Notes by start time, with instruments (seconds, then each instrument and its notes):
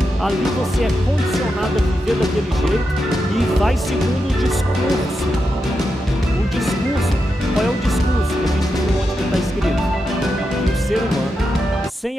Already playing: tonewheel organ G4
0.00 upright bass D2, tonewheel organ F#3 A3 C4 D4, kick, ride
0.28 upright bass D2, clean electric guitar D3 A3 C4 F#4, snare, ride
0.45 upright bass F#2, tonewheel organ F#3 A3 C4 D4, snare, ride
0.73 upright bass F#2, clean electric guitar D3 A3 C4 F#4, kick, snare, ride
0.89 upright bass F#2, kick, snare, ride
1.18 clean electric guitar D3 A3 C4 F#4, tonewheel organ A4, snare, ride
1.23 tonewheel organ F#4 A#4
1.33 upright bass D2, snare, ride
1.37 tonewheel organ A4 C5
1.52 tonewheel organ F#4
1.61 upright bass D2, tonewheel organ F#3 A3 C4 D4, clean electric guitar A3 C4 F#4, snare, ride
1.65 clean electric guitar D3
1.78 upright bass D2, kick, ride
2.06 upright bass D2, clean electric guitar D3 A3 C4 F#4, snare, ride
2.22 upright bass D2, snare, ride
2.51 upright bass D2, clean electric guitar D3 A3 C4 F#4, tonewheel organ F#3 A3 C4 D4, kick, snare, ride
2.67 upright bass D2, tonewheel organ F#4 A#4, kick, snare, ride
2.71 tonewheel organ B4
2.86 tonewheel organ F#4 B4
2.96 clean electric guitar D3 A3 C4 F#4, snare, ride
3.02 tonewheel organ F4 A4
3.11 upright bass G2, snare, ride
3.16 tonewheel organ F4 A4
3.30 tonewheel organ C4 E4
3.39 upright bass G2, clean electric guitar D3 A3 C4 F#4, tonewheel organ F#3 A3 C4 D4, snare, ride
3.44 tonewheel organ C4 E4
3.56 upright bass D2, kick, ride
3.61 tonewheel organ D4
3.84 upright bass D2, clean electric guitar D3 A3 C4 F#4, snare, ride
4.00 upright bass F#2, snare, ride
4.30 upright bass F#2, clean electric guitar D3 A3 C4 F#4, tonewheel organ A4, kick, snare, ride
4.45 upright bass F#2, tonewheel organ F#3 A3 C4 D4 A#4, kick, ride
4.51 tonewheel organ B4
4.75 clean electric guitar D3 A3 C4 F#4, snare, ride
4.89 upright bass D2, snare, ride
4.94 tonewheel organ A4
5.08 tonewheel organ E4
5.18 upright bass D2, clean electric guitar D3 A3 C4 F#4, snare, ride
5.22 tonewheel organ D4
5.33 upright bass C2, tonewheel organ G3 A#3 C4 E4, kick, ride
5.51 tonewheel organ G3 C4
5.63 upright bass C2, clean electric guitar C3 G3 A#3 E4, snare, ride
5.78 upright bass C2, tonewheel organ G3 A#3 C4 E4, snare, ride
6.07 upright bass C2, clean electric guitar C3 G3 A#3 E4, kick, snare, ride
6.23 upright bass C2, tonewheel organ E5, kick, snare, ride
6.40 tonewheel organ C5
6.52 clean electric guitar C3 G3 A#3 E4, snare, ride
6.57 tonewheel organ A4
6.65 upright bass F2, tonewheel organ D#5 E5, snare, ride
6.86 tonewheel organ C5
6.95 upright bass F2, clean electric guitar C3 G3 A#3 E4, tonewheel organ G3 B3 D4 F4 A4, snare, ride
7.12 upright bass G1, tonewheel organ E5, kick, ride
7.29 tonewheel organ B4
7.39 upright bass G1, clean electric guitar G2 F3 B3 D4, tonewheel organ A4, snare, ride
7.53 upright bass B1, tonewheel organ D#5, snare, ride
7.58 tonewheel organ E5
7.72 tonewheel organ B4
7.84 upright bass B1, clean electric guitar G2 F3 B3 D4, tonewheel organ A3 C4 D4 F#4 A4, kick, snare, ride
8.00 upright bass D2, tonewheel organ D4 F#4, kick, snare, ride
8.29 clean electric guitar D3 A3 C4 F#4, snare, ride
8.44 upright bass D2, snare
8.60 snare
8.72 upright bass D2, clean electric guitar D3 A3 C4 F#4, tonewheel organ G3 B3 D4 G4, snare
8.88 upright bass G1, kick, snare, crash
9.17 upright bass G1, clean electric guitar G2 F3 B3 D4, snare, ride
9.33 upright bass G1, snare, ride
9.61 upright bass G1, clean electric guitar G2 F3 B3 D4, tonewheel organ G3 B3 D4 F4 G4, electric slide guitar E5, kick, snare, ride
9.77 upright bass G1, electric slide guitar A5, kick, snare, ride
9.93 electric slide guitar E5
10.04 clean electric guitar G2 F3 B3 D4, tonewheel organ G3 B3 D4 F4 G4, snare, ride
10.10 electric slide guitar D5
10.22 upright bass C2, electric slide guitar B4, snare, ride
10.38 electric slide guitar E5
10.50 upright bass B1, clean electric guitar G2 F3 B3 D4, electric slide guitar B4, snare, ride
10.66 upright bass C2, electric slide guitar C5, kick, snare, ride
10.94 upright bass C2, clean electric guitar C3 G3 A#3 E4, tonewheel organ G3 A#3 C4 E4 G4, snare, ride
11.11 upright bass E2, snare, ride
11.36 upright bass E2, clean electric guitar C3 G3 A#3 E4, tonewheel organ G3 A#3 C4 E4 G4, upright piano A4, kick, snare, ride
11.41 upright piano A#4
11.55 upright bass E2, upright piano D5, kick, snare, ride
11.72 upright piano G5
11.83 clean electric guitar C3 G3 A#3 E4, snare, ride
11.87 upright piano C6